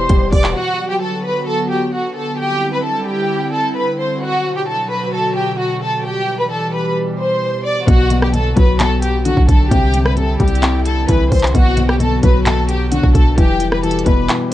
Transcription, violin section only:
Already playing: C5 C6
0.32 D5 D6
0.55 F#4 F#5
0.90 G4 G5
1.01 A4 A5
1.24 B4 B5
1.47 A4 A5
1.70 G4 G5
1.93 F#4 F#5
2.16 A4 A5
2.38 G4 G5
2.73 B4 B5
2.84 A4 A5
3.07 G4 G5
3.53 A4 A5
3.76 B4 B5
3.99 C5 C6
4.22 F#4 F#5
4.56 G4 G5
4.68 A4 A5
4.90 B4 B5
5.13 A4 A5
5.36 G4 G5
5.59 F#4 F#5
5.82 A4 A5
6.05 G4 G5
6.39 B4 B5
6.51 A4 A5
6.74 B4 B5
7.19 C5 C6
7.65 D5 D6
7.88 F#4 F#5
8.22 G4 G5
8.34 A4 A5
8.57 B4 B5
8.80 A4 A5
9.03 G4 G5
9.25 F#4 F#5
9.48 A4 A5
9.71 G4 G5
10.06 B4 B5
10.17 A4 A5
10.40 G4 G5
10.86 A4 A5
11.09 B4 B5
11.31 C5 C6
11.54 F#4 F#5
11.89 G4 G5
12.00 A4 A5
12.23 B4 B5
12.46 A4 A5
12.69 G4 G5
12.92 F#4 F#5
13.15 A4 A5
13.38 G4 G5
13.72 B4 B5
13.84 A4 A5
14.06 B4 B5

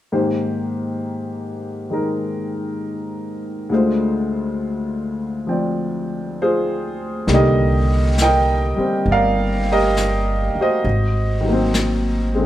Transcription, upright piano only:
0.12 G#2 D#3 A#3 G4 C5
1.90 D#3 G#3 D#4 A#4
3.69 D2 D3 G#3 F4
3.74 C5
5.47 F3 C4 D5 G5
6.42 F4 G#4 C5
7.27 D3 D#3 G3 A#3
7.34 G4 A#4 D#5
8.22 A#4 D#5 G5
8.76 G3 C4
9.11 A#4 D5 F5
9.72 G4 A#4 D#5
10.61 F#4 C5 D#5
11.41 D#3 F#3
11.48 A#3 C4
12.35 D3 G#3 C4

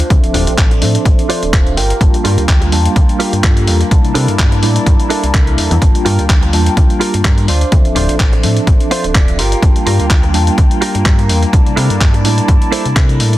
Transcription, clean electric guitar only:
Already playing: D4 F4 C5
0.34 D4 F4 G4
0.71 muted clean electric guitar stroke
0.81 muted clean electric guitar stroke
1.29 D4 F4 C5 D5
1.53 D4 F4 C5 F5
1.76 F4 G4 A#4 G5
2.24 F4 G4 A#4
2.61 muted clean electric guitar stroke
2.72 muted clean electric guitar stroke
3.19 F4 G4 A#4
3.43 F4 G4 A4
4.14 D4 E4 A4 A#4
4.51 muted clean electric guitar stroke
4.62 muted clean electric guitar stroke
5.10 D4 E4 A4 A#4
5.34 D4 E4 A4 A#4
6.05 F4 G4 A#4
6.42 muted clean electric guitar stroke
6.53 muted clean electric guitar stroke
7.00 F4 G4 A#4
7.24 F4 G4 A#4
7.48 D4 F4 C5
7.95 D4 F4 C5
8.32 muted clean electric guitar stroke
8.43 muted clean electric guitar stroke
8.91 D4 F4 C5
9.15 D4 F4 D5
9.38 F4 G4 A#4
9.86 F4 G4 A#4
10.23 muted clean electric guitar stroke
10.34 muted clean electric guitar stroke
10.81 F4 G4 A#4
11.05 F4 G4 A#4
11.76 D4 E4 A4 A#4
12.13 muted clean electric guitar stroke
12.24 muted clean electric guitar stroke
12.72 D4 E4 A4 C5
12.96 D4 E4 A4 A#4

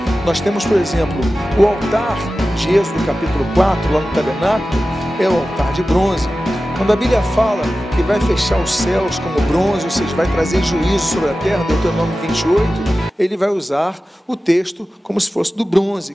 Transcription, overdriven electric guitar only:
0.06 F#2 C#3 F#3 A#3 C#4
0.49 F#3 A#3 C#4
0.65 F#2 C#3 F#3 A#3 C#4
0.94 C#3 F#3 A#3 C#4
1.08 muted overdriven electric guitar stroke
1.36 A#3 C#4
1.40 F#3
1.51 C#3 F#3 A#3 C#4
1.64 F#3 A#3 C#4
1.80 F#2 C#3 F#3 A#3 C#4
2.08 C#3 F#3 A#3 C#4
2.24 muted overdriven electric guitar stroke
2.37 A2 E3 A3 C#4 E4
2.80 A3 C#4 E4
2.96 A2 E3 A3 C#4 E4
3.25 E3 A3 C#4 E4
3.39 muted overdriven electric guitar stroke
3.68 A3 C#4 E4
3.83 E3 A3 C#4 E4
3.98 A3 C#4 E4
4.12 A2 E3 A3 C#4 E4
4.42 E3 G#3 B3 E4
4.57 muted overdriven electric guitar stroke
4.70 E3 G#3 B3 E4
5.14 G#3 B3 E4
5.28 E3 G#3 B3
5.33 E4
5.59 E3 G#3 B3 E4
5.74 muted overdriven electric guitar stroke
6.01 G#3 B3 E4
6.16 E3 G#3 B3 E4
6.30 G#3 B3 E4
6.44 E3 G#3 B3 E4
6.75 B2 F#3 B3 D#4
6.89 muted overdriven electric guitar stroke
7.04 B2 F#3 B3 D#4
7.47 B3 D#4
7.51 F#3
7.60 B2 F#3 B3 D#4
7.91 B2 F#3 B3 D#4
8.07 muted overdriven electric guitar stroke
8.36 F#3 B3 D#4
8.52 B2 F#3 B3 D#4
8.65 F#3 B3 D#4
8.79 B2 F#3 B3 D#4
9.08 B2 F#3 B3 D#4
9.24 muted overdriven electric guitar stroke
9.37 F#2 C#3 F#3 A#3
9.41 C#4
9.82 F#3 A#3 C#4
9.95 F#2 C#3 F#3 A#3
10.00 C#4
10.25 C#3 F#3 A#3 C#4
10.41 muted overdriven electric guitar stroke
10.54 E3 G#3 B3
10.58 E4
10.67 G#3 B3 E4
10.81 E3 G#3 B3 E4
10.96 G#3 B3 E4
11.10 E3 G#3 B3
11.14 E4
11.39 E3 G#3 B3
11.44 E4
11.56 muted overdriven electric guitar stroke
11.68 A2 E3 A3 C#4 E4
12.11 A3 C#4 E4
12.26 A2 E3 A3 C#4 E4
12.55 E3 A3 C#4 E4
12.70 muted overdriven electric guitar stroke
12.99 C#4 E4
13.03 A3

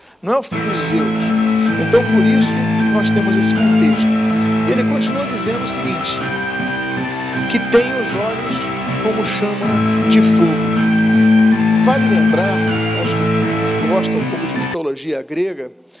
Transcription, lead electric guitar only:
0.53 E5
0.61 E5
0.69 E5
0.77 E5
0.85 E5
0.92 E5
0.99 E5
1.08 E5
1.16 E5
1.23 E5
1.30 E5
1.39 E5
1.47 E5
1.55 E5
1.62 E5
1.66 G5
1.73 G5
1.82 G5
1.89 G5
1.99 G5
2.06 G5
2.14 G5
2.23 G5
2.31 G5
2.42 A5
2.49 A5
2.57 A5
2.64 A5
2.71 A5
2.80 G5
2.87 G5
2.96 G5
3.03 G5
3.11 G5
3.19 G5
3.28 G5
3.35 G5
3.42 G5
3.50 G5
3.56 F5
3.63 F5
3.72 F5
3.80 F5
3.87 F5
3.94 E5
4.02 E5
4.08 E5
4.16 E5
4.23 E5
4.30 E5
4.37 E5
4.46 E5
4.53 E5
4.61 E5
4.69 E5
5.07 E5
5.16 E5
5.22 E5
5.31 E5
5.38 E5
5.47 E5
5.54 E5
5.62 E5
5.70 E5
5.78 E5
5.85 E5
5.92 E5
6.01 E5
6.09 E5
6.18 E5 G5
6.29 G5
6.37 G5
6.43 G5
6.52 G5
6.60 G5
6.68 G5
6.76 G5
6.84 G5
6.92 G5
6.97 A5
7.05 A5
7.12 A5
7.20 A5
7.29 A5
7.33 G5
7.41 G5
7.49 G5
7.57 G5
7.65 G5
7.73 G5
7.81 G5
7.88 G5
7.97 G5
8.05 G5
8.10 E5
8.16 E5
8.24 E5
8.32 E5
8.40 E5
8.47 E5
8.55 E5
8.62 E5
8.69 E5
8.77 E5
8.85 E5
8.92 E5
9.00 E5
9.07 E5
9.14 E5
9.22 E5
9.63 E5
9.71 E5
9.77 E5
9.86 E5
9.94 E5
10.02 E5
10.09 E5
10.17 E5
10.25 E5
10.34 E5
10.42 E5
10.48 E5
10.57 E5
10.65 E5
10.73 E5 G5
10.84 G5
10.93 G5
10.99 G5
11.07 G5
11.16 G5
11.23 G5
11.32 G5
11.39 G5
11.48 G5
11.52 A5
11.61 A5
11.68 A5
11.76 A5
11.84 A5
11.91 G5
11.99 G5
12.07 G5
12.16 G5
12.23 G5
12.30 G5
12.38 G5
12.46 G5
12.53 G5
12.62 G5
12.67 F5
12.75 F5
12.82 F5
12.91 F5
12.99 F5
13.05 E5
13.12 E5
13.21 E5
13.27 E5
13.34 E5
13.42 E5
13.50 E5
13.57 E5
13.64 E5
13.71 E5
13.79 E5
14.56 A5
14.64 A5

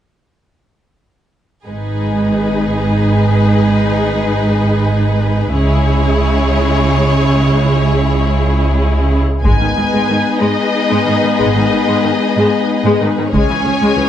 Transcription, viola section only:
1.67 G#3 D#4
5.55 G#3 E4
9.44 G#3 D#4
9.60 D#3
9.77 D#3
9.93 G#3
10.09 D#3
10.40 G#3
10.90 G#3
11.05 D#3
11.22 D#3
11.38 G#3
11.56 D#3
11.71 D#3
11.87 G#3
12.03 D#3
12.37 G#3
12.85 G#3
13.01 D#3
13.17 D#3
13.33 G#3 C#4
13.50 E3
13.64 C#3
13.81 G#3
13.96 E3

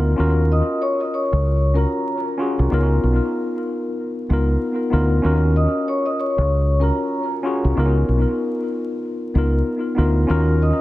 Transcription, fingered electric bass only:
Already playing: D2
0.19 D#2
1.33 C#2
2.59 C2
2.72 C#2
3.03 B1
4.30 C#2
4.93 D2
5.24 D#2
6.38 C#2
7.64 C2
7.77 C#2
8.09 B1
9.35 C#2
9.98 D2
10.30 D#2

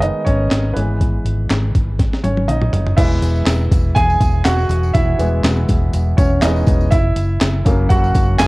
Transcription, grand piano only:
Already playing: D#3 G#3 B3 B4
0.00 D#4 D#5
0.25 C#4 C#5
0.73 E3 G#3 B3 B4
2.23 C#4 C#5
2.48 D#4 D#5
2.97 E3 G#3 B3 E4 E5
3.95 G#4 G#5
4.45 F#4 F#5
4.94 E4 E5
5.19 E3 G#3 B3
6.17 C#4 C#5
6.42 E3 G#3 B3 D#4 D#5
6.91 E4 E5
7.65 C#3 F#3 A#3
7.89 F#4 F#5
8.39 G#4 G#5

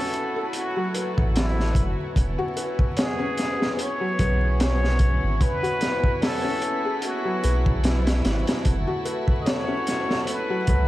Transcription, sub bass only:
1.18 A1
1.75 F#1
2.16 E1
4.20 B1
5.23 G#1
7.44 B1
8.25 G#1
8.66 F#1
10.68 C#2

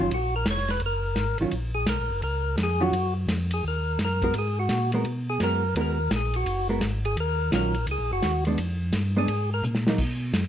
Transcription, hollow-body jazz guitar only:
0.00 D#3 F#3 C#4 F4
1.41 D#3 F#3 C#4 F4
2.80 D#3 F#3 C#4 F4
4.24 G#3 B3 F#4 A#4
4.94 G#3 B3 F#4 A#4
5.42 G#3 B3 F#4 A#4
5.77 G#3 B3 F#4 A#4
6.69 G#3 B3 F#4 A#4
7.52 D#3 F#3 C#4 F4
8.47 G#3 B3 D4
9.16 G#3 B3 D4
9.88 F#3 A#3 D#4

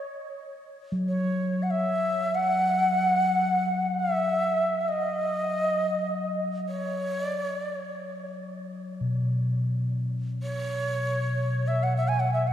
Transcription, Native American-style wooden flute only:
1.08 C#5
1.63 F#5
1.71 E5
2.35 F#5
3.99 E5
4.81 E5
4.88 D#5
6.69 C#5
7.27 D5
7.42 C#5
7.59 D5
7.75 C#5
10.43 C#5
11.67 E5
11.83 F#5
11.97 E5
12.08 G#5
12.20 F#5
12.33 E5
12.47 F#5

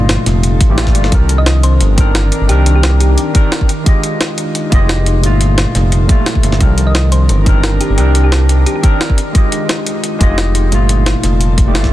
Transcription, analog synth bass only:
Already playing: G1
0.26 F1
0.70 A1
0.95 G1
1.12 C2
1.81 G1
2.41 G1
2.49 C2
4.72 F1
5.23 G1
5.75 F1
6.43 G1
6.61 C2
7.29 G1
7.90 G1
7.98 C2
10.21 F1
10.72 G1
11.23 F1
11.75 G1

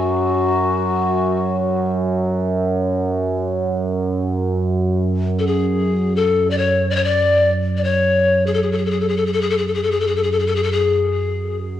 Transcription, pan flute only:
Already playing: F#4
5.39 A4
5.47 G#4
6.16 A4
6.50 D5
6.58 C#5
6.90 D5
6.96 C#5
7.04 D5
7.77 D5
7.84 C#5
8.47 G#4
8.54 A4
8.63 G#4
8.72 A4
8.78 G#4
8.86 A4
8.91 G#4
9.01 A4
9.09 G#4
9.17 A4
9.26 G#4
9.33 A4
9.41 G#4
9.50 A4
9.58 G#4
9.68 A4
9.74 G#4
9.83 A4
9.91 G#4
10.00 A4
10.07 G#4
10.16 A4
10.23 G#4
10.32 A4
10.39 G#4
10.47 A4
10.56 G#4
10.63 A4
10.72 G#4

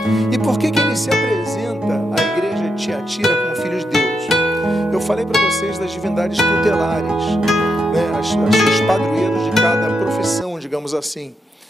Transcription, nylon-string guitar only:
Already playing: G#3 B3 G#4
0.05 A2
0.40 G#3
0.75 C#4
1.11 E4
1.46 C#4
1.82 G#3
2.16 B2
2.52 G#3
2.88 B3
3.23 B2
3.58 D#4
3.94 B3
4.28 E2
4.63 G#3
4.98 B3
5.33 G#4
5.69 B3
6.03 G#3
6.38 E2
6.56 B3
6.73 G#4
6.91 B3
7.09 G#4
7.27 G#3
7.43 E2
7.60 B3
7.79 G#4
7.96 B3
8.13 G#4
8.30 G#3
8.46 A2
8.65 C#4
8.81 E4
8.99 C#4
9.17 E4
9.35 B3
9.51 A2
9.70 C#4
9.89 E4
10.07 C#4
10.24 E4

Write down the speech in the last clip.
E por que, que ele se apresenta à igreja de Tiatira como Filho de Deus? Eu falei para vocês das divindades tutelares né, as, as, os padroeiros de cada profissão, digamos assim.